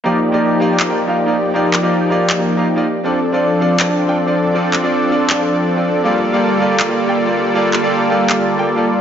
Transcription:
0.04 F3 A#3 D#4 F4 G4 D5
0.32 F3 A#3 D#4 F4 G4 D5
0.60 A#3 D#4 F4 G4 D5
0.80 clap
0.88 A#3 D#4 F4 G4 D5
1.07 A#3 D#4 F4 G4 F5
1.26 A#3 D#4 F4 G4 D5
1.54 F3 A#3 D#4 F4 G4 D5
1.73 clap
1.82 F3 A#3 D#4 F4 G4 D5
2.10 A#3 D#4 F4 G4 D5
2.30 clap
2.38 A#3 D#4 F4 G4 D5
2.57 A#3 D#4 F4 G4 F5
2.76 A#3 D#4 F4 G4 D5
2.86 C4 D4 A4
3.04 F3 C4 D4 F4 A4 D5
3.32 F3 C4 D4 F4 A4 D5
3.60 C4 D4 F4 A4 D5
3.80 clap
3.88 C4 D4 F4 A4 D5
4.07 C4 D4 F4 A4 G5
4.26 C4 D4 F4 A4 D5
4.54 F3 C4 D4 F4 A4 D5
4.73 clap
4.82 F3 C4 D4 F4 A4 D5
5.10 C4 D4 F4 A4 D5
5.30 clap
5.39 C4 D4 F4 A4 D5
5.76 C4 D4 F4 A4 D5
6.04 D3 G3 A#3 F4 G4 A4 D5
6.32 G3 A#3 F4 G4 A4 D5
6.60 A#3 F4 G4 A4 D5
6.80 clap
6.88 A#3 F4 G4 A4 D5
7.07 A#3 F4 G4 A4 G5
7.26 A#3 F4 G4 A4 D5
7.54 G3 A#3 F4 G4 A4 D5
7.73 clap
7.82 G3 A#3 F4 G4 A4 D5
8.10 A#3 F4 G4 A4 D5
8.30 clap
8.38 A#3 F4 G4 A4 D5
8.57 A#3 F4 G4 A4 G5
8.76 A#3 F4 G4 A4 D5

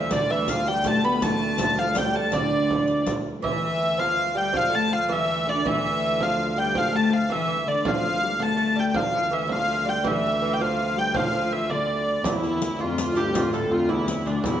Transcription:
Already playing: D2 E3 F3 E5
0.11 D3 D5, riq, frame drum
0.29 E3 E5, frame drum
0.48 F3 F5, riq, frame drum
0.66 G3 G5, riq
0.84 A3 A5, riq, frame drum
1.03 B3 B5, frame drum
1.22 A3 A5, riq, frame drum
1.41 frame drum
1.58 riq, frame drum
1.77 F3 F5, riq
1.95 G3 G5, riq, frame drum
2.14 A3 A5, frame drum
2.32 D3 D5, riq, frame drum
2.52 frame drum
2.71 frame drum
2.87 riq, frame drum
3.06 riq, frame drum
3.42 D2 E3 E5, frame drum
3.81 frame drum
3.97 F3 F5, frame drum
4.18 frame drum
4.35 G3 G5, frame drum
4.53 F3 F5, frame drum
4.70 A3
4.75 A3 A5
4.89 F3 F5, frame drum
5.08 E3, frame drum
5.13 E5
5.29 frame drum
5.47 D3 D5, frame drum
5.65 E3 E5, frame drum
6.02 frame drum
6.21 F3 F5, frame drum
6.39 frame drum
6.57 G3 G5
6.75 F3 F5, frame drum
6.93 A3 A5
7.10 F3 F5, frame drum
7.29 E3 E5, frame drum
7.47 E3, frame drum
7.66 D3 D5, frame drum
7.84 D2 F3 F5, frame drum
8.22 G3, frame drum
8.39 A3 A5, frame drum
8.57 A3, frame drum
8.76 G3 G5, frame drum
8.89 G5
8.94 F3 F5, frame drum
9.13 F3
9.30 E3 E5, frame drum
9.47 F3, frame drum
9.52 F5
9.69 frame drum
9.85 G3
9.89 G5
10.04 E3 E5, frame drum
10.39 E3
10.53 G5
10.60 F3 F5, frame drum
10.78 frame drum
10.96 G3 G5, frame drum
11.15 F3 F5, frame drum
11.33 F3, frame drum
11.52 E3 E5
11.70 D3 D5, frame drum
12.24 D2 E2 E4, riq, frame drum
12.44 riq
12.62 riq, frame drum
12.79 F2 F4, frame drum
12.98 F2, riq, frame drum
13.15 G2 G4, riq
13.34 F2 F4, riq, frame drum
13.53 A2 A4, riq
13.70 F2 F4, frame drum
13.89 E2 E4, frame drum
14.07 riq, frame drum
14.26 D2 D4, riq
14.44 E2 E4, riq, frame drum

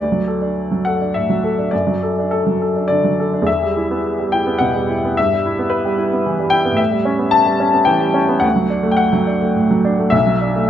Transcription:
Already playing: D2 D5
0.12 F#3
0.28 A4
0.42 D4
0.71 F#3
0.85 A4 F#5
1.01 D4
1.14 A2 E5
1.30 F#3
1.44 A4
1.58 D4
1.71 F#2 D5
1.87 F#3
2.03 A4
2.19 D4
2.31 A4
2.47 F#3
2.62 A4
2.76 D4
2.88 D3 D5
3.04 F#3
3.20 A4
3.34 D4
3.42 E2
3.47 E5
3.62 G3
3.77 E4
3.91 B3
4.19 G3
4.32 E4 G5
4.46 B3
4.58 B2 F#5
4.75 G3
4.89 E4
5.05 B3
5.17 G2 E5
5.33 G3
5.46 E4
5.59 B3
5.70 B4
5.85 G3
5.98 E4
6.12 B3
6.26 E3
6.39 G3
6.50 E4 G5
6.65 B3
6.71 A2
6.77 E5
6.91 G3
7.05 C#4
7.19 B3
7.31 A5
7.46 G3
7.60 C#4
7.73 B3
7.85 E3 G5
8.01 G3
8.14 C#4
8.29 B3
8.40 D2 F#5
8.56 F#3
8.70 D4
8.83 A3
8.91 G5
8.97 F#5
9.13 F#3
9.27 D4
9.42 A3
9.55 A2
9.71 F#3
9.85 D4
9.99 A3
10.10 B1 E5
10.26 F#3
10.41 D4
10.56 A3

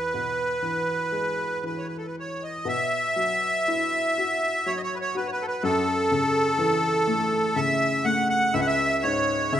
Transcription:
Already playing: E2 B4
0.14 B2
0.62 E3
1.12 G#3
1.64 E3 B4
1.78 C#5
1.88 B4
1.98 A4
2.07 B4
2.19 C#5
2.43 D#5
2.65 B2 E5
3.16 F#3
3.68 E4
4.18 F#4
4.66 F#3 C#5
4.77 D#5
4.83 C#5
4.94 B4
5.01 C#5
5.15 F#4 B4
5.27 C#5
5.32 B4
5.42 A4
5.48 B4
5.63 F#2 A4
6.11 C#3
6.58 E3
7.07 A3
7.56 C#3 E5
8.05 A3 F#5
8.30 F#5
8.54 C#2 E5
8.61 F#5
8.67 E5
9.03 G#2 C#5
9.53 C#3 E5

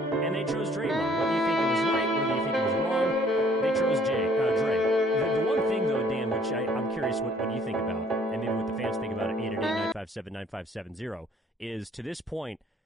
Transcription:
0.11 D3 E4 F#4 A4 C5
0.47 D3 E4 F#4 A4 B4
0.83 D3 E4 F#4 A4 B4
0.89 E4
1.20 A3 E4 G4 B4 C#5
1.57 A3 E4 G4 B4 C#5
1.92 A3 E4 G4 B4 C#5
2.29 A3 E4 G4 B4 C#5
2.54 C4
2.64 A3 E4 G4 B4 E5
2.90 C4
3.02 A3 E4 G4 B4 C#5
3.27 A3
3.37 A3 E4 G4 B4 C#5
3.62 C4
3.75 A3 E4 G4 B4 C#5
4.12 A3 E4 G4 B4 C#5
4.47 A3 E4 G4 B4 E5
4.84 A3 E4 G4 B4 C#5
5.21 A3 E4 G4 B4 C#5
5.57 A3 E4 G4 B4 C#5
5.94 A3 E4 G4 B4 C#5
6.31 A3 E4 G4 B4 C#5
6.67 A3 E4 G4 B4 C#5
7.03 A3 E4 G4 B4 E5
7.39 A3 E4 G4 B4 C#5
7.73 A3 E4 G4 B4 C#5
8.10 A3 E4 G4 B4 C#5
8.46 A3 E4 G4 B4 C#5
8.83 A3 E4 G4 B4 C#5
9.20 A3 E4 G4 B4 C#5
9.57 A3 E4 G4 B4 C#5
9.63 E4

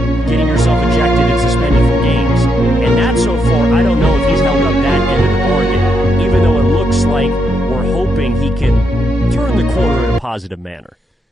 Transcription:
Already playing: A#1 C#3 F3 A#3 C#4 F4 A#4 C#5
0.00 A#2
0.27 A#1 A#3 D#4 F4 D#5
0.55 A#1 A#2 F4 G#4 A#4 F5
0.84 A#1 A#3 F4 A#4
1.13 A#1 A#2 C#4 C#5
1.42 A#2 C5, taiko mid
1.70 A#1 A#2 C#4 A#4 C#5, taiko
2.00 A#1 A#2 F4
2.28 A#1 A#2 C#4 G#4
2.57 A#1 A#3 C4 F4 A#4 C5
2.86 A#1 A#2 A#3 A#4
3.15 A#1 A#3 F4
3.44 A#1 A#2 A#3 C#4 A#4 C#5
3.73 A#2 C5, taiko mid
4.01 F#1 F#2 C#3 F#3 A#3 C#4 F#4 A#4 C#5, taiko
4.30 F#1 F#2 F#4 G#4
4.59 F#1 F#2 C#4 F#4
4.88 F#1 F#3 F4 F#4 G#4 F5
5.17 F#1 F#2 F#4 A#4 F#5
5.46 F#1 F#3 F#4
5.75 F#1 F#2 C#4 G#4
6.03 F#2 C#4 F#4 C#5, taiko mid
6.32 F#1 F#2 A#3 A#4, taiko
6.61 F#1 F#2 F#4
6.90 F#1 F#2 C#4
7.19 F#1 F#3 F#4
7.47 F#1 F#2 A#4
7.76 F#1 F#3 F#4
8.05 F#1 F#2 A#3 C#4 A#4
8.34 F#2, taiko mid
8.63 A#1 A#2 C#3 F3 A#3 C#4 F4 A#4 C#5, taiko
8.92 A#1 A#2 F4
9.21 A#1 A#2 C#4
9.50 A#1 A#3 D#4 F4 D#5
9.78 A#1 A#2 F4 A#4 F5
10.07 A#1 A#3 F4

